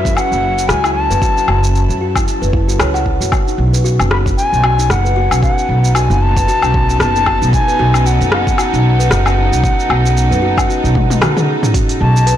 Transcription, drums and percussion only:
0.05 kick loud
0.05 cabasa medium
0.17 cabasa medium
0.17 low woodblock medium
0.32 cabasa soft
0.59 cabasa medium
0.69 cross-stick medium
0.69 cabasa medium
0.84 cabasa soft
0.84 low woodblock medium
1.11 cabasa medium
1.22 kick loud
1.22 cabasa medium
1.37 cabasa soft
1.48 low woodblock medium
1.64 cabasa medium
1.75 cabasa medium
1.90 cabasa soft
2.15 kick loud
2.15 cabasa medium
2.15 low woodblock medium
2.28 cabasa medium
2.43 cabasa soft
2.53 kick loud
2.69 cabasa medium
2.79 cross-stick medium
2.79 cabasa medium
2.79 low woodblock medium
2.95 cabasa soft
3.06 kick medium
3.22 cabasa medium
3.32 kick loud
3.32 cabasa medium
3.32 low woodblock medium
3.48 cabasa soft
3.74 cabasa medium
3.85 cabasa medium
4.00 cabasa soft
4.00 low woodblock medium
4.11 cross-stick medium
4.26 kick loud
4.26 cabasa medium
4.38 cabasa medium
4.53 cabasa soft
4.64 low woodblock medium
4.79 cabasa medium
4.90 cross-stick medium
4.90 cabasa medium
5.06 cabasa soft
5.31 cabasa medium
5.31 low woodblock medium
5.43 kick loud
5.43 cabasa soft
5.58 cabasa soft
5.85 cabasa medium
5.95 cabasa medium
5.95 low woodblock medium
6.11 cabasa soft
6.36 kick medium
6.36 cabasa medium
6.48 cabasa medium
6.62 cabasa soft
6.62 low woodblock medium
6.74 kick medium
6.90 cabasa medium
7.00 cross-stick medium
7.00 cabasa medium
7.16 cabasa soft
7.26 kick medium
7.26 low woodblock medium
7.42 cabasa medium
7.53 kick loud
7.53 cabasa medium
7.69 cabasa soft
7.94 cabasa medium
7.94 low woodblock medium
8.06 cabasa soft
8.21 cabasa soft
8.32 cross-stick medium
8.47 kick loud
8.47 cabasa medium
8.58 cabasa medium
8.58 low woodblock medium
8.74 cabasa soft
9.00 cabasa medium
9.11 cross-stick medium
9.11 cabasa medium
9.26 cabasa soft
9.26 low woodblock medium
9.53 cabasa medium
9.64 kick loud
9.64 cabasa medium
9.80 cabasa soft
9.90 low woodblock medium
10.06 cabasa medium
10.17 cabasa soft
10.32 cabasa soft
10.57 kick loud
10.57 cabasa medium
10.57 low woodblock medium
10.70 cabasa medium
10.85 cabasa soft
10.95 kick medium
10.95 high tom medium
11.10 high tom medium
11.10 cabasa medium
11.22 cross-stick medium
11.22 mid tom medium
11.22 cabasa medium
11.22 low woodblock medium
11.37 mid tom medium
11.37 cabasa soft
11.63 mid tom medium
11.63 cabasa medium
11.74 kick loud
11.74 open hi-hat medium
11.74 cabasa medium
11.89 open hi-hat soft
11.89 cabasa soft
12.17 cabasa medium
12.27 open hi-hat medium
12.27 cabasa medium

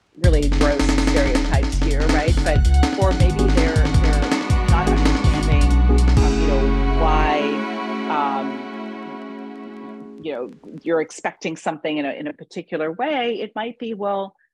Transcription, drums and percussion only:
0.24 kick loud
0.24 closed hi-hat loud
0.33 closed hi-hat soft
0.42 closed hi-hat medium
0.52 snare soft
0.61 snare loud
0.61 closed hi-hat medium
0.70 snare medium
0.79 snare loud
0.79 closed hi-hat medium
0.89 snare loud
0.89 closed hi-hat medium
0.98 snare loud
0.98 closed hi-hat medium
1.07 snare loud
1.07 closed hi-hat medium
1.16 snare loud
1.16 closed hi-hat medium
1.26 snare medium
1.35 snare loud
1.35 closed hi-hat medium
1.45 snare soft
1.54 kick loud
1.54 closed hi-hat medium
1.63 snare soft
1.72 closed hi-hat medium
1.82 snare medium
1.91 closed hi-hat medium
2.00 snare soft
2.09 snare loud
2.09 closed hi-hat medium
2.19 snare medium
2.28 kick medium
2.28 open hi-hat medium
2.37 snare soft
2.46 closed hi-hat medium
2.56 kick medium
2.65 closed hi-hat medium
2.74 closed hi-hat soft
2.83 snare loud
2.83 closed hi-hat medium
2.93 snare soft
3.02 kick medium
3.02 closed hi-hat medium
3.11 snare medium
3.20 kick loud
3.20 closed hi-hat medium
3.30 closed hi-hat soft
3.39 closed hi-hat medium
3.48 snare soft
3.57 snare loud
3.57 closed hi-hat medium
3.67 snare medium
3.76 kick medium
3.76 closed hi-hat medium
3.85 snare medium
3.94 kick loud
3.94 closed hi-hat medium
4.04 snare medium
4.13 closed hi-hat medium
4.22 snare medium
4.31 snare loud
4.31 closed hi-hat medium
4.41 snare soft
4.50 kick medium
4.50 closed hi-hat medium
4.68 kick loud
4.68 closed hi-hat medium
4.87 closed hi-hat medium
4.96 snare soft
5.05 snare loud
5.05 closed hi-hat medium
5.15 snare medium
5.24 kick loud
5.24 open hi-hat medium
5.34 snare soft
5.43 closed hi-hat medium
5.52 kick medium
5.61 closed hi-hat medium
5.71 closed hi-hat soft
5.98 closed hi-hat medium
6.08 snare soft
6.17 kick loud
6.17 crash medium

